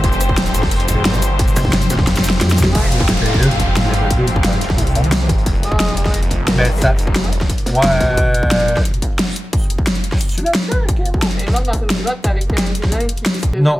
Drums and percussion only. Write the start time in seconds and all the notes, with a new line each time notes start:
0.04 kick, closed hi-hat
0.12 closed hi-hat, shaker
0.21 cross-stick, closed hi-hat, shaker
0.29 kick
0.38 snare, closed hi-hat
0.46 snare, closed hi-hat, shaker
0.55 cross-stick, closed hi-hat, shaker
0.63 kick, snare, closed hi-hat
0.71 closed hi-hat
0.80 closed hi-hat
0.88 kick, closed hi-hat, shaker
1.05 snare, closed hi-hat
1.14 shaker
1.22 snare, closed hi-hat, shaker
1.39 kick, closed hi-hat
1.48 shaker
1.56 cross-stick, snare, closed hi-hat, shaker
1.60 snare, closed hi-hat
1.65 kick, snare, closed hi-hat
1.69 snare, closed hi-hat
1.73 snare, closed hi-hat
1.82 closed hi-hat, shaker
1.90 cross-stick, snare, closed hi-hat, shaker
1.98 kick, snare
2.07 kick, snare, closed hi-hat
2.16 snare, closed hi-hat, shaker
2.24 closed hi-hat, shaker
2.30 snare, closed hi-hat
2.41 snare, closed hi-hat
2.49 snare, closed hi-hat, shaker
2.58 kick, snare, closed hi-hat, shaker
2.64 snare, closed hi-hat
2.75 kick, closed hi-hat
2.84 closed hi-hat
2.92 closed hi-hat
3.00 kick
3.09 snare, closed hi-hat
3.17 snare, closed hi-hat
3.26 closed hi-hat
3.34 kick, snare, closed hi-hat
3.42 closed hi-hat
3.51 closed hi-hat
3.59 kick, closed hi-hat
3.77 snare, closed hi-hat
3.94 snare, closed hi-hat
4.10 kick, closed hi-hat
4.27 closed hi-hat
4.36 kick
4.44 snare, closed hi-hat
4.53 closed hi-hat
4.61 closed hi-hat
4.70 kick, snare
4.78 closed hi-hat
4.87 closed hi-hat
4.95 closed hi-hat
5.04 closed hi-hat
5.11 snare, closed hi-hat
5.21 closed hi-hat
5.29 kick, snare, closed hi-hat
5.38 closed hi-hat
5.46 kick, closed hi-hat
5.55 closed hi-hat
5.63 closed hi-hat
5.72 kick
5.80 snare, closed hi-hat
5.89 snare, closed hi-hat
5.97 closed hi-hat
6.06 kick, snare, closed hi-hat
6.14 closed hi-hat
6.23 closed hi-hat
6.31 kick, closed hi-hat
6.48 snare, closed hi-hat
6.65 snare, closed hi-hat
6.81 kick, closed hi-hat
6.99 closed hi-hat
7.07 kick
7.15 snare, closed hi-hat
7.24 closed hi-hat
7.32 closed hi-hat
7.41 kick, snare
7.49 kick, closed hi-hat
7.58 closed hi-hat
7.66 snare, closed hi-hat
7.75 closed hi-hat
7.83 snare, closed hi-hat
7.93 closed hi-hat
8.00 kick, snare, closed hi-hat
8.09 snare
8.17 kick, closed hi-hat
8.34 closed hi-hat
8.43 kick
8.51 snare, closed hi-hat
8.60 closed hi-hat
8.68 closed hi-hat
8.77 kick, snare
8.85 closed hi-hat
8.94 closed hi-hat
9.02 kick, closed hi-hat
9.19 snare, closed hi-hat
9.36 closed hi-hat
9.53 kick, closed hi-hat
9.70 closed hi-hat
9.78 kick
9.87 snare, closed hi-hat
9.96 closed hi-hat
10.04 closed hi-hat
10.12 kick, snare
10.21 closed hi-hat
10.29 closed hi-hat
10.38 closed hi-hat
10.46 closed hi-hat
10.55 snare, closed hi-hat
10.72 kick, closed hi-hat
10.89 kick, closed hi-hat
11.05 closed hi-hat
11.14 kick
11.22 snare, closed hi-hat
11.31 closed hi-hat
11.39 closed hi-hat
11.48 kick, snare
11.56 closed hi-hat
11.65 closed hi-hat
11.73 kick, closed hi-hat
11.90 snare, closed hi-hat
12.07 closed hi-hat
12.24 kick, closed hi-hat
12.41 closed hi-hat
12.50 kick
12.58 snare, closed hi-hat
12.67 closed hi-hat
12.75 closed hi-hat
12.83 kick, snare
12.92 kick, closed hi-hat
13.00 closed hi-hat
13.09 closed hi-hat
13.17 closed hi-hat
13.26 snare, closed hi-hat
13.34 closed hi-hat
13.43 kick, closed hi-hat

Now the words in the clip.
le squelette, puis c'est où est-ce que, tu sais, Ouais. où vous étiez allés là, vous étiez comme level 2, vous êtes pas allé jusqu'au fond, tu sais. Ouais, ouais. Que Ben, ça- est mort. Ouais, euh, tu là-dedans qu'elle est morte? Elle est morte dans une grotte avec un vilain qui se Non.